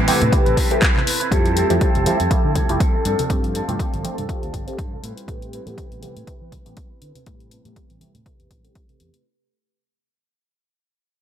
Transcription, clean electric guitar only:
0.07 G3 C4 E4 B4
0.21 C4 E4 B4
0.46 C4 E4 B4
0.57 G3 C4 E4 B4
0.82 G3 C4 E4 B4
0.95 C4 E4 B4
1.20 C4 E4 B4
1.31 G3 C4 E4 A4
1.56 G3 C4 E4 A4
1.81 G3 C4 E4 A4
2.05 G3 C4 E4 A4
2.19 C4 E4 A4
2.44 C4 E4 A4
2.55 G3 C4 E4 A4
2.79 G3 C4 E4 A4
2.93 C4 E4 A4
3.05 F3 C4 D4 A4
3.54 F3 C4 D4 A4
3.79 F3 C4 D4 A4
4.03 F3 C4 D4 A4
4.17 C4 D4 A4
4.42 C4 D4 A4
4.53 F3 C4 D4 A4
4.78 F3 C4 D4 A4
4.91 C4 D4 A4
5.02 G3 C4 E4 B4
5.52 G3 C4 E4 B4
5.78 C4 E4 B4
6.02 G3 C4 E4 B4
6.15 C4 E4 B4
6.40 C4 E4 B4
6.51 G3 C4 E4 B4
6.76 G3 C4 E4 B4
6.90 C4 E4 B4
7.15 C4 E4 B4
7.26 G3 C4 E4
7.51 G3 C4 E4 B4
7.76 G3
8.00 G3 C4 E4 B4
8.14 C4 E4 B4
8.39 C4 E4 B4
8.50 G3 C4 B4
8.75 G3 C4
8.92 C4
9.15 C4 E4

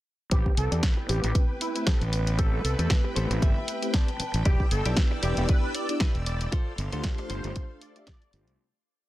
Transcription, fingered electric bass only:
0.32 A1
0.57 C2
0.72 E2
1.09 A1
1.24 A1
2.01 A1
2.64 C2
2.79 E2
3.16 A1
3.30 A1
3.42 G1
4.20 muted fingered electric bass stroke
4.34 A1
4.46 E1
4.71 G1
4.85 B1
5.23 E1
5.37 E1
6.15 E1
6.78 G1
6.93 D2
7.30 G1
7.44 G1
8.33 G1
8.48 C2

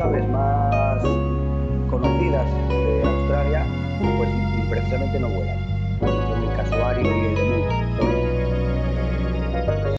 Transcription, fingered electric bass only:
0.04 G#1
1.04 C#2
1.69 C2
2.03 C#2
3.03 C#2
3.70 F1
4.03 F#1
5.69 G1
6.02 G#1
7.01 F#1
7.68 A#1
8.01 B1
9.67 G1

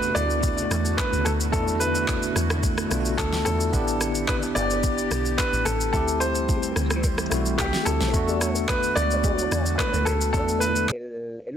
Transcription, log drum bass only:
Already playing: E2
0.16 D2
0.71 E2
1.13 D2
1.26 D2
1.53 E2
2.36 E2
2.91 B1
3.19 D2
3.46 E2
3.73 A1
4.56 G1
5.11 B1
5.53 A1
5.66 A1
5.94 D2
6.76 D2
7.31 B1
7.59 C2
7.86 D2
8.01 B1
8.14 E2
8.97 D2
9.52 E2
9.93 D2
10.07 D2
10.34 E2

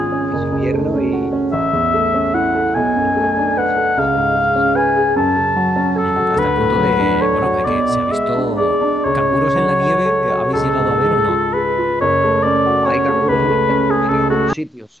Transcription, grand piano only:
Already playing: G#1 G#2 B3 C#4 F4
0.12 C#4
0.33 F#1
0.52 C#2
0.73 A3
0.94 C#4
1.13 F#4
1.32 C#4
1.53 A1
1.73 E2
1.94 A3
2.14 C#4
2.34 E4
2.55 A4
2.76 B1
2.96 F#2
3.16 A3
3.37 D4
3.57 B4
3.77 A4
3.97 C#2
4.16 G#2
4.36 G#3
4.56 C#4
4.75 B4
4.96 G#4
5.16 F#2
5.36 C#3
5.56 F#3
5.76 C#4
5.96 A4
6.16 F#4
6.36 D2
6.57 A2
6.78 F#3
7.00 D4
7.21 A4
7.42 F#4
7.66 B1
7.88 B2
8.12 G#3
8.35 D4
8.58 G#4
8.81 D4
9.06 C#2
9.31 C#3
9.56 F#3
9.81 F#4
10.05 A4
10.30 F#4
10.55 C#2
10.79 G#2
11.03 G#3
11.29 F4
11.54 G#4
11.78 F4
12.01 F#1
12.24 A3
12.45 C#4
12.66 F#4
12.87 C#4
13.08 A3
13.29 C#2
13.49 A3
13.69 C#4
13.90 A3
14.10 C#2
14.31 A3

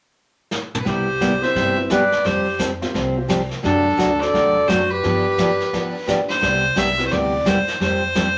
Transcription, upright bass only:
0.86 C2
1.55 G1
2.25 F2
2.94 C2
3.64 F#2
3.99 D2
4.34 E2
4.69 F#2
5.04 G2
6.43 C2
6.77 C2
7.11 D2
7.46 E2
7.81 F2

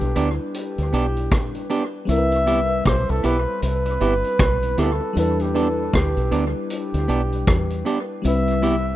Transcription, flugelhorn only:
Already playing: G4
0.56 G4
2.10 E5
2.87 C5
3.10 A4
3.26 B4
3.64 B4
4.80 A4
5.18 A4
5.42 G4
5.57 A4
5.96 G4
6.73 G4
8.27 E5

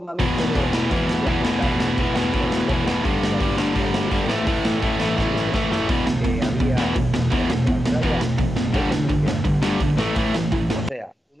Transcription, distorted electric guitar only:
0.19 E2 B2 E3
0.54 E2 B2 E3
0.71 E2 B2 E3
0.90 E2 B2 E3
1.25 E2 B2 E3
1.43 E2 B2 E3
1.62 E2 B2 E3
1.98 E2 B2 E3
2.15 E2 B2 E3
2.33 E2 B2 E3
2.69 E2 B2 E3
2.86 E2 B2 E3
3.05 G2 D3 G3
3.40 G2 D3 G3
3.58 G2 D3 G3
3.74 G2 D3 G3
4.11 G2 D3 G3
4.27 A2 E3 A3
4.46 A2 E3 A3
4.81 A2 E3 A3
4.98 A2 E3 A3
5.16 A2 E3 A3
5.52 A2 E3 A3
5.71 A2 E3 A3
5.89 E2 B2 E3
6.06 E2 B2
6.24 E2 B2
6.42 E2 B2
6.60 E2 B2
6.77 E2 B2 E3
6.95 E2 B2
7.13 E2 B2
7.30 E2 B2 E3
7.50 E2 B2
7.67 E2 B2
7.86 E2 B2
8.03 E2 B2 E3
8.22 E2 B2
8.38 E2 B2
8.57 E2 B2
8.74 G2 D3 G3
8.92 G2 D3
9.09 G2 D3
9.28 G2 D3
9.44 G2 D3
9.63 G2 D3 G3
9.82 G2 D3
9.99 A2 E3 A3
10.18 A2 E3 A3
10.34 A2 E3
10.52 A2 E3
10.70 A2 E3

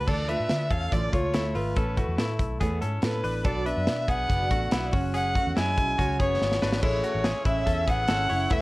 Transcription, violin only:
0.08 D5
0.29 E5
0.71 F5
0.92 D5
1.13 C#5
1.55 B4
3.03 B4
3.45 D5
3.66 E5
4.08 F#5
5.15 F#5
5.58 G#5
6.21 C#5
6.84 C#5
7.47 E5
7.89 F#5
8.52 E5

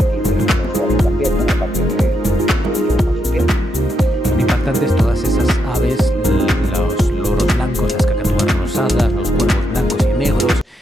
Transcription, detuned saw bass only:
0.25 F1
0.90 A#1
0.99 F1
1.25 D#1
1.39 G#1
1.75 F1
2.24 F1
2.89 A#1
2.99 C2
3.25 A#1
3.39 D#2
3.74 C2
4.25 C2
4.90 F2
4.99 A#1
5.25 G#1
5.40 C#2
5.75 A#1
6.25 A#1
6.49 A#1
6.65 A#1
6.74 G#1
6.99 F1
7.25 D#1
7.40 G#1
7.75 F1
8.25 F1
8.90 A#1
9.00 F1
9.25 D#1
9.40 G#1
9.75 F1
10.25 F1

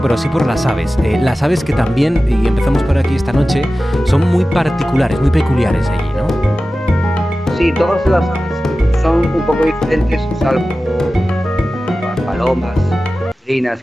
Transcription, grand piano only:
0.11 E3 E4 E5
0.40 G#3 G#4 B4
0.54 E3 E4 E5
0.84 G#3 G#4 B4
0.99 G#3 G#4 B4
1.13 F#3 F#4 F#5
1.42 A#3 A#4 C#5
1.72 A#3 A#4 C#5
2.01 A#3 A#4 C#5
2.31 G3 G4 G5
2.46 G3 G4 G5
2.76 C#4 C#5 E5
3.05 G3 G4 G5
3.35 C#4 C#5 E5
3.49 F#3 F#4 F#5
3.79 A#3 A#4 B4
4.08 A#3 A#4 B4
4.38 A#3 A#4 B4
4.67 F3 F4 F5
4.82 F3 F4 F5
5.11 G#3 G#4 A#4
5.40 G3 G4 G5
5.70 A#3 A#4 C#5
5.85 G#3 G#4 G#5
6.14 C4 C5 D#5
6.43 C4 C5 D#5
6.73 C4 C5 D#5
7.03 G#3 G#4 G#5
7.18 G#3 G#4 G#5
7.47 B3 B4 D#5
7.77 G#3 G#4 G#5
8.06 B3 B4 D5
8.20 F#3 F#4 F#5
8.50 A#3 A#4 C#5
8.80 A#3 A#4 C#5
9.09 A#3 A#4 C#5
9.38 G#3 G#4 G#5
9.53 G#3 G#4 G#5
9.83 B3 B4 D#5
10.12 G#3 G#4 G#5
10.41 D4 D5 F5
10.56 F#3 F#4 F#5
10.85 A#3 A#4 C#5
11.15 F#3 F#4 F#5
11.45 A#3 A#4 C#5
11.74 B3 B4 D#5
11.88 F#3 F#4 F#5
12.18 B3 B4 D#5
12.33 F3 F4 F5
12.62 G#3 G#4 B4
12.77 G#3 G#4 B4
12.91 F#3 F#4 F#5
13.21 A#3 A#4 C#5

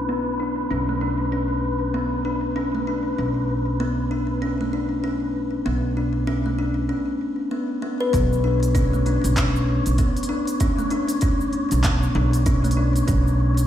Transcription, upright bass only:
Already playing: B1
0.71 B1
3.19 B1
5.66 B1
8.14 B1
9.24 B1
9.87 B1
11.72 B1
12.15 B1
13.09 B1

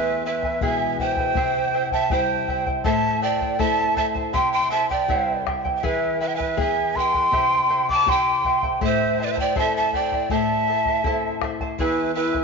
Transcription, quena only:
Already playing: E5
0.26 E5
0.63 G#5
0.99 G5
1.93 A5
2.12 G5
2.85 A5
3.23 G5
3.60 A5
3.97 A5
4.34 C6
4.53 C6
4.71 A5
4.90 G5
5.76 G5
5.84 E5
6.21 E5
6.28 G5
6.36 E5
6.60 G#5
6.96 C6
7.90 D6
8.09 C6
8.84 E5
9.21 D5 E5
9.31 E5
9.39 G5
9.58 A5
9.76 A5
9.95 G5
10.31 A5
11.79 E4
12.16 E4

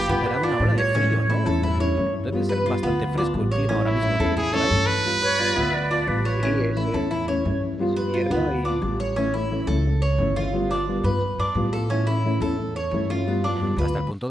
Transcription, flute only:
Already playing: G4
0.27 B4
0.44 D5
0.78 C#5
5.22 C#5
5.39 D5
5.56 E5
5.74 D5
6.08 B4

